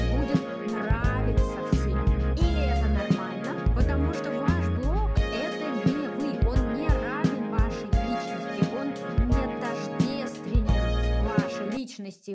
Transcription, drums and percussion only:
0.00 closed hi-hat
0.34 snare, closed hi-hat
0.68 closed hi-hat
0.90 kick
1.04 kick, closed hi-hat
1.37 kick, closed hi-hat
1.72 snare, closed hi-hat
2.07 kick, closed hi-hat
2.41 kick, closed hi-hat
2.76 closed hi-hat
3.10 snare, closed hi-hat
3.44 closed hi-hat
3.66 kick
3.80 kick, closed hi-hat
4.13 closed hi-hat
4.48 snare, closed hi-hat
4.83 closed hi-hat
5.17 kick, closed hi-hat
5.52 closed hi-hat
5.86 snare, closed hi-hat
6.20 closed hi-hat
6.42 kick
6.56 kick, closed hi-hat
6.89 kick, closed hi-hat
7.24 snare, closed hi-hat
7.58 kick, closed hi-hat
7.93 kick, closed hi-hat
8.28 closed hi-hat
8.62 snare, closed hi-hat
8.96 closed hi-hat
9.18 kick
9.32 kick, closed hi-hat
9.65 closed hi-hat
10.00 snare, closed hi-hat
10.35 closed hi-hat
10.55 kick
10.69 kick, closed hi-hat
11.03 closed hi-hat
11.38 snare, closed hi-hat
11.72 closed hi-hat

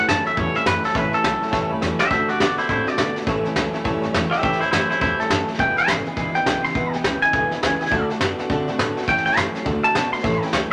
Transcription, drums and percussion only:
0.09 snare, hi-hat pedal
0.26 snare
0.37 kick, snare
0.55 snare
0.66 snare, hi-hat pedal
0.84 snare
0.90 snare
0.95 kick, snare
1.13 snare
1.24 snare, hi-hat pedal
1.42 snare
1.48 snare
1.53 kick, snare
1.82 snare, hi-hat pedal
1.99 snare
2.11 kick, snare
2.29 snare
2.40 snare, hi-hat pedal
2.58 snare
2.64 snare
2.69 kick, snare
2.87 snare
2.98 snare, hi-hat pedal
3.16 snare
3.22 snare
3.27 kick, snare
3.45 snare
3.56 snare, hi-hat pedal
3.74 snare
3.85 kick, snare
4.03 snare
4.14 snare, hi-hat pedal
4.32 snare
4.38 snare
4.43 kick, snare
4.52 snare
4.61 snare
4.73 snare, hi-hat pedal
4.91 snare
5.01 kick, snare
5.20 snare
5.30 snare, hi-hat pedal
5.48 snare
5.54 snare
5.59 kick, snare
5.77 snare
5.83 snare
5.88 snare, hi-hat pedal
6.05 snare
6.16 kick, snare
6.35 snare
6.46 snare, hi-hat pedal
6.64 snare
6.70 snare
6.75 kick, snare
6.93 snare
7.04 snare, hi-hat pedal
7.22 snare
7.33 kick, snare
7.51 snare
7.63 snare, hi-hat pedal
7.81 snare
7.86 snare
7.92 kick, snare
8.10 snare
8.21 snare, hi-hat pedal
8.39 snare
8.50 kick, snare
8.68 snare
8.79 snare, hi-hat pedal
8.97 snare
9.02 snare
9.08 kick, snare
9.17 snare
9.26 snare
9.32 snare
9.37 snare, hi-hat pedal
9.55 snare
9.66 kick, snare
9.84 snare
9.95 snare, hi-hat pedal
10.13 snare
10.19 snare
10.24 kick, snare
10.34 snare
10.42 snare
10.48 snare
10.53 snare, hi-hat pedal

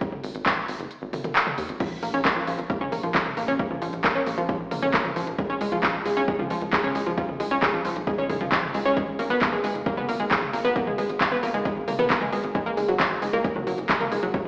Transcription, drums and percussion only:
0.01 kick, closed hi-hat
0.12 mid tom
0.24 open hi-hat
0.35 closed hi-hat
0.46 kick, clap, closed hi-hat
0.68 open hi-hat
0.80 closed hi-hat
0.91 closed hi-hat
1.13 open hi-hat, mid tom
1.24 closed hi-hat, mid tom
1.36 clap, closed hi-hat
1.47 mid tom
1.58 open hi-hat
1.69 closed hi-hat
1.80 kick, closed hi-hat, crash
2.03 open hi-hat
2.14 closed hi-hat
2.25 kick, clap, closed hi-hat
2.47 open hi-hat
2.59 closed hi-hat
2.70 kick, closed hi-hat
2.81 mid tom
2.92 open hi-hat
3.03 closed hi-hat
3.15 kick, clap, closed hi-hat
3.26 mid tom
3.37 open hi-hat
3.48 closed hi-hat
3.59 kick, closed hi-hat
3.71 mid tom
3.82 open hi-hat
3.93 closed hi-hat
4.04 kick, clap, closed hi-hat
4.27 open hi-hat
4.38 closed hi-hat
4.49 kick, closed hi-hat
4.71 open hi-hat, mid tom
4.83 closed hi-hat, mid tom
4.94 kick, clap, closed hi-hat
5.05 mid tom
5.16 open hi-hat
5.27 closed hi-hat
5.38 kick, closed hi-hat
5.61 open hi-hat
5.72 closed hi-hat
5.83 kick, clap, closed hi-hat
6.06 open hi-hat
6.17 closed hi-hat
6.28 kick, closed hi-hat
6.39 mid tom
6.50 open hi-hat
6.62 closed hi-hat
6.73 kick, clap, closed hi-hat
6.84 mid tom
6.95 open hi-hat
7.06 closed hi-hat
7.18 kick, closed hi-hat
7.29 mid tom
7.40 open hi-hat
7.51 closed hi-hat
7.62 kick, clap, closed hi-hat
7.85 open hi-hat
7.96 closed hi-hat
8.07 kick, closed hi-hat
8.30 kick, open hi-hat, mid tom
8.41 closed hi-hat, mid tom
8.52 kick, clap, closed hi-hat
8.63 mid tom
8.74 open hi-hat
8.86 closed hi-hat
8.97 kick, closed hi-hat
9.19 open hi-hat
9.30 closed hi-hat
9.41 kick, clap, closed hi-hat
9.64 open hi-hat
9.75 closed hi-hat
9.86 kick, closed hi-hat
9.97 mid tom
10.09 open hi-hat
10.20 closed hi-hat
10.31 kick, clap, closed hi-hat
10.42 mid tom
10.53 open hi-hat
10.65 closed hi-hat
10.76 kick, closed hi-hat
10.87 mid tom
10.98 open hi-hat
11.09 closed hi-hat
11.21 kick, clap, closed hi-hat
11.43 open hi-hat
11.54 closed hi-hat
11.65 kick, closed hi-hat
11.88 open hi-hat, mid tom
11.99 closed hi-hat, mid tom
12.10 kick, clap, closed hi-hat
12.21 mid tom
12.33 open hi-hat
12.44 closed hi-hat
12.55 kick, closed hi-hat
12.77 open hi-hat
12.89 closed hi-hat
13.00 kick, clap, closed hi-hat
13.22 open hi-hat
13.33 closed hi-hat
13.44 kick, closed hi-hat
13.56 mid tom
13.67 open hi-hat
13.78 closed hi-hat
13.89 kick, clap, closed hi-hat
14.00 mid tom
14.12 open hi-hat
14.23 closed hi-hat
14.34 kick, closed hi-hat

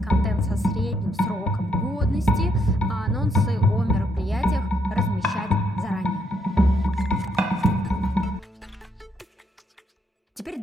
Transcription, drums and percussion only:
0.10 taiko, taiko low-mid, taiko high, high woodblock
0.25 taiko low-mid
0.39 taiko low-mid
0.51 taiko high
0.65 taiko low-mid, taiko high, high woodblock
0.79 taiko low-mid
0.93 taiko low-mid
1.06 taiko high
1.19 taiko high, high woodblock
1.46 taiko low-mid, high woodblock
1.60 taiko high
1.73 taiko low-mid, taiko high, high woodblock
2.01 taiko, taiko low-mid
2.15 taiko high
2.28 taiko, taiko low-mid, taiko mid, taiko high, high woodblock
2.41 taiko low-mid, taiko mid
2.54 taiko low-mid, taiko mid
2.68 taiko low-mid, taiko mid, taiko high
2.81 taiko low-mid, taiko mid, taiko high, high woodblock
3.08 taiko low-mid, taiko mid
3.22 taiko low-mid, taiko mid, taiko high
3.35 taiko low-mid, taiko mid, taiko high, high woodblock
3.62 taiko low-mid, taiko mid, taiko high, high woodblock
3.78 taiko high
3.88 taiko, taiko low-mid, taiko mid, taiko high, high woodblock
4.17 taiko
4.32 taiko high
4.43 taiko, taiko high, high woodblock
4.71 taiko high, high woodblock
4.85 taiko high, high woodblock
4.98 taiko low-mid, taiko high, high woodblock
5.24 taiko rim, taiko high, high woodblock
5.38 taiko high, high woodblock
5.50 taiko low-mid, taiko high, high woodblock
5.77 taiko high, high woodblock
5.90 taiko high, high woodblock
6.05 taiko high, high woodblock
6.31 taiko high, high woodblock
6.45 taiko high, high woodblock
6.57 taiko, taiko high, high woodblock
6.84 taiko high, high woodblock
6.98 taiko high, high woodblock
7.11 taiko mid, taiko high, high woodblock
7.37 taiko rim, taiko high, high woodblock
7.50 taiko high, high woodblock
7.63 taiko mid, taiko high, high woodblock
7.90 taiko, taiko high, high woodblock
8.03 taiko high, high woodblock
8.16 taiko high, high woodblock

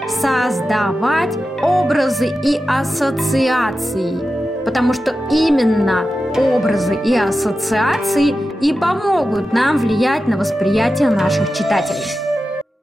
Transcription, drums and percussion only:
0.02 high woodblock
1.58 high woodblock
3.19 high woodblock
4.78 high woodblock
6.36 high woodblock
7.95 high woodblock
8.76 high woodblock
9.57 high woodblock
11.20 high woodblock

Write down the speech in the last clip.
создавать образы и ассоциации. Потому что именно образы и ассоциации и помогут нам влиять на восприятие наших читателей.